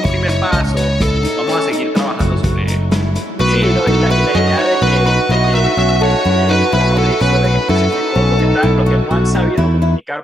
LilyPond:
<<
  \new Staff \with { instrumentName = "Lead electric guitar" } { \time 7/4 \key b \mixolydian \tempo 4 = 126 cis''8 cis''8 dis''8 cis''8 a'4. r2. r8 | b'8 a'8 a'8 b'8 dis''8 cis''8 b'8 b'8 dis''8 e''8 e''8 cis''4 b'8 | b'8 a'8 b'4 a'2. r2 | }
  \new Staff \with { instrumentName = "Flugelhorn" } { \time 7/4 \key b \mixolydian r1. r4 | fis'1.~ fis'4~ | fis'1.~ fis'8 r8 | }
  \new Staff \with { instrumentName = "Nylon-string guitar" } { \time 7/4 \key b \mixolydian e'8 e'8 cis'8 b8 e'8 dis'8 cis'8 dis'8 e'8 fis'8 fis'8 dis'8 e'8 e'8 | fis'8 e'8 dis'8 e'8 cis'8 dis'8 cis'8 dis'8 e'8 dis'8 cis'8 a'8 e'8 dis'8 | e'8 e'8 cis'8 b8 e'8 dis'8 cis'8 dis'8 e'8 fis'8 fis'8 dis'8 e'8 e'8 | }
  \new Staff \with { instrumentName = "Picked electric bass" } { \clef bass \time 7/4 \key b \mixolydian fis,,4 cis,2 r4. fis,,8 fis,,2 | b,,4 b,,4 fis,8 r8 b,,4 b,,4 b,,4 fis,4 | b,,4 b,,4 fis,8 r8 b,,4 b,,4 b,,4 e,4 | }
  \new DrumStaff \with { instrumentName = "Drums" } \drummode { \time 7/4 <hh bd>8 hh8 <hh bd>8 hh8 <hh bd>8 hh8 hh8 hh8 <hh sn>8 <hh bd>8 <hh bd>8 hh8 <hh sn>8 hh8 | r4 r4 r4 r4 r4 r4 r4 | r4 r4 r4 r4 r4 r4 r4 | }
>>